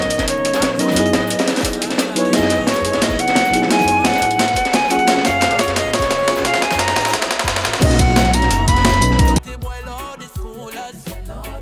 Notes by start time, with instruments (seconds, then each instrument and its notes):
Already playing: fm electric piano F#3 B3 C#4 D#4 A#4, flute D#5
0.02 closed hi-hat
0.10 closed hi-hat
0.19 snare, closed hi-hat
0.28 flute C#5, closed hi-hat
0.45 closed hi-hat
0.54 snare, closed hi-hat
0.62 snare, closed hi-hat
0.78 fm electric piano F#3 B3 C#4 D#4 A#4, flute D#5, closed hi-hat
0.87 snare
0.93 fm electric piano F#3 B3 D#4, closed hi-hat
0.98 fm electric piano E4 G#4
1.06 closed hi-hat
1.13 snare, closed hi-hat
1.30 closed hi-hat
1.39 snare, closed hi-hat
1.47 snare, closed hi-hat
1.56 snare, closed hi-hat
1.60 snare, closed hi-hat
1.65 closed hi-hat
1.73 closed hi-hat
1.82 closed hi-hat
1.90 snare, closed hi-hat
1.98 snare, closed hi-hat
2.15 fm electric piano F#3 B3 D#4 E4 B4, flute C#5, closed hi-hat
2.25 closed hi-hat
2.30 fm electric piano F#3 B3 D#4, flute D#5, snare, closed hi-hat, riser
2.35 fm electric piano E4 G#4
2.42 snare
2.50 snare, closed hi-hat
2.67 flute C#5, snare, closed hi-hat
2.76 closed hi-hat
2.85 closed hi-hat
2.93 snare, closed hi-hat
3.01 flute D#5, snare, closed hi-hat
3.19 flute F#5, closed hi-hat
3.28 snare, closed hi-hat
3.35 snare, closed hi-hat
3.52 fm electric piano F#3 B3 D#4 E4 G#4, closed hi-hat
3.62 snare
3.67 fm electric piano F#3 B3 D#4, snare, closed hi-hat
3.71 fm electric piano E4 G#4, flute G#5
3.79 closed hi-hat
3.88 closed hi-hat
4.04 flute F#5, snare, closed hi-hat
4.14 snare, closed hi-hat
4.22 closed hi-hat
4.31 closed hi-hat
4.39 snare, closed hi-hat
4.48 closed hi-hat
4.56 closed hi-hat
4.65 snare, closed hi-hat
4.73 flute G#5, snare, closed hi-hat
4.89 fm electric piano F#3 A#3 C#4 F4 G#4, flute F#5, closed hi-hat
4.99 closed hi-hat
5.04 fm electric piano F#3 A#3 C#4, snare, closed hi-hat
5.09 fm electric piano F4 G#4
5.17 snare
5.25 flute F5, snare, closed hi-hat
5.41 snare, closed hi-hat
5.51 closed hi-hat
5.59 flute C#5, snare, closed hi-hat
5.68 snare, closed hi-hat
5.76 flute D#5, snare, closed hi-hat
5.93 flute C#5, snare, closed hi-hat
6.02 snare, closed hi-hat
6.10 snare, closed hi-hat
6.26 fm electric piano F#3 A#3 C#4 F4 G#4, snare, closed hi-hat
6.36 snare
6.42 fm electric piano F#3 A#3 C#4, flute F5, snare, closed hi-hat
6.47 fm electric piano F4 G#4
6.54 snare, closed hi-hat
6.61 flute G#5, snare, closed hi-hat
6.71 snare
6.79 flute A#5, snare, closed hi-hat
6.88 snare, closed hi-hat
6.96 snare, closed hi-hat
7.00 snare, closed hi-hat
7.05 snare, closed hi-hat
7.09 snare, closed hi-hat
7.13 snare, closed hi-hat
7.22 snare, closed hi-hat
7.31 snare, closed hi-hat
7.39 snare, closed hi-hat
7.48 snare, closed hi-hat
7.56 snare, closed hi-hat
7.63 fm electric piano F#3 A#3 C#4 F4 A#4, snare, closed hi-hat
7.73 snare, closed hi-hat
7.79 detuned saw bass B1, fm electric piano F#3 B3 C#4, kick, closed hi-hat, crash
7.83 fm electric piano A#3 D#4, flute D#5
7.91 snare, tambourine
7.99 flute F#5, kick, snare, closed hi-hat, tambourine
8.16 snare, closed hi-hat
8.25 closed hi-hat
8.33 flute A#5, closed hi-hat, tambourine
8.42 snare, closed hi-hat
8.51 detuned saw bass F#1, closed hi-hat
8.68 flute B5, kick, closed hi-hat, tambourine
8.76 snare, closed hi-hat
8.85 snare, closed hi-hat
8.93 tambourine
9.01 detuned saw bass B1, fm electric piano F#3 B3 C#4 D#4 B4, closed hi-hat, tambourine
9.11 snare
9.16 detuned saw bass B1, fm electric piano F#3 B3 C#4, flute A#5, kick, closed hi-hat
9.21 fm electric piano D#4 A#4
9.27 closed hi-hat, tambourine